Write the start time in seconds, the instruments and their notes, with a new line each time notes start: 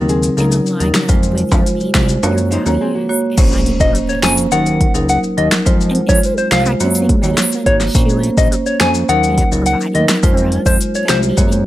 Already playing: analog synth bass D#2, marimba F#3 D#4 A#4
0.09 nylon-string guitar C4 G#4, closed hi-hat, maracas
0.23 closed hi-hat, maracas
0.37 analog synth bass C#2, marimba F#3 D#4 A#4, nylon-string guitar C#4 A#4, maracas
0.52 closed hi-hat, maracas
0.66 maracas
0.80 analog synth bass D#2, marimba F#3 D#4 A#4, closed hi-hat, maracas
0.94 finger snap, snare, maracas
1.09 analog synth bass F2, marimba G#3 F4 C5, kick, closed hi-hat, maracas
1.23 closed hi-hat, maracas
1.38 closed hi-hat
1.52 analog synth bass F2, marimba G#3 F4 C5, kick, high timbale, maracas
1.66 closed hi-hat, maracas
1.80 maracas
1.94 analog synth bass C2, marimba G#3 F4 C5, finger snap, kick, snare, closed hi-hat
2.09 maracas
2.23 analog synth bass F#2, marimba A#3 F#4 C#5, closed hi-hat, high timbale, maracas
2.38 closed hi-hat, maracas
2.51 nylon-string guitar D#4 C5, closed hi-hat, maracas
2.66 analog synth bass D#2, marimba A#3 F#4 C#5, nylon-string guitar C#4 A#4, maracas
2.81 nylon-string guitar C4 G#4
2.95 nylon-string guitar A#3 F#4
3.09 marimba A#3 F#4 C#5
3.37 analog synth bass A#1, marimba A#3 C#4 C5, kick, closed hi-hat, crash, impact, maracas
3.52 maracas
3.66 closed hi-hat
3.80 analog synth bass A#1, marimba A#3 C#4 C5, soft synth lead D#5, kick, maracas
3.95 closed hi-hat, maracas
4.09 soft synth lead C#5, maracas
4.22 analog synth bass F2, marimba A#3 C#4 C5, soft synth lead G#5, finger snap, snare, closed hi-hat, maracas
4.37 maracas
4.52 analog synth bass D#2, marimba F#3 D#4 A#4, soft synth lead F#5, closed hi-hat, maracas
4.66 closed hi-hat, maracas
4.81 kick, closed hi-hat
4.94 analog synth bass C#2, marimba F#3 D#4 A#4, maracas
5.09 soft synth lead F#5, closed hi-hat, maracas
5.24 maracas
5.37 analog synth bass D#2, marimba F#3 D#4 A#4, soft synth lead D#5, closed hi-hat
5.51 finger snap, snare, maracas
5.66 analog synth bass F2, marimba G#3 F4 C5, kick, closed hi-hat, maracas
5.81 maracas
5.95 closed hi-hat
6.09 analog synth bass F2, marimba G#3 F4 C5, soft synth lead C#5, kick, maracas
6.23 closed hi-hat, maracas
6.38 soft synth lead C5, maracas
6.51 analog synth bass C2, marimba G#3 F4 C5, soft synth lead F5, finger snap, snare, closed hi-hat, maracas
6.66 maracas
6.80 analog synth bass F#2, marimba A#3 F#4 C#5, closed hi-hat, maracas
6.95 closed hi-hat, maracas
7.09 kick, closed hi-hat
7.23 analog synth bass D#2, marimba A#3 F#4 C#5, maracas
7.37 finger snap, snare, closed hi-hat, maracas
7.52 maracas
7.66 analog synth bass G#1, marimba A#3 F#4 C#5, soft synth lead C#5, kick, closed hi-hat
7.80 snare, maracas
7.95 analog synth bass A#1, marimba A#3 C#4 C5, kick, closed hi-hat, maracas
8.09 maracas
8.23 closed hi-hat
8.37 analog synth bass A#1, marimba A#3 C#4 C5, soft synth lead D#5, kick, maracas
8.52 closed hi-hat, maracas
8.66 soft synth lead C#5, maracas
8.80 analog synth bass F2, marimba A#3 C#4 C5, soft synth lead G#5, finger snap, snare, closed hi-hat, maracas
8.94 maracas
9.09 analog synth bass D#2, marimba F#3 D#4 A#4, soft synth lead F#5, closed hi-hat, maracas
9.24 closed hi-hat, maracas
9.38 kick, closed hi-hat
9.52 analog synth bass C#2, marimba F#3 D#4 A#4, maracas
9.66 soft synth lead F#5, closed hi-hat, maracas
9.81 maracas
9.95 analog synth bass D#2, marimba F#3 D#4 A#4, soft synth lead D#5, closed hi-hat
10.08 finger snap, snare, maracas
10.23 analog synth bass F2, marimba G#3 F4 C5, kick, closed hi-hat, maracas
10.37 closed hi-hat, maracas
10.52 closed hi-hat
10.66 analog synth bass F2, marimba G#3 F4 C5, soft synth lead C5, kick, maracas
10.81 closed hi-hat, maracas
10.95 soft synth lead C#5, maracas
11.08 analog synth bass C2, marimba G#3 F4 C5, soft synth lead C5, finger snap, snare, closed hi-hat, maracas
11.23 maracas
11.37 analog synth bass F#2, marimba A#3 F#4 C#5, kick, closed hi-hat, maracas
11.52 closed hi-hat, maracas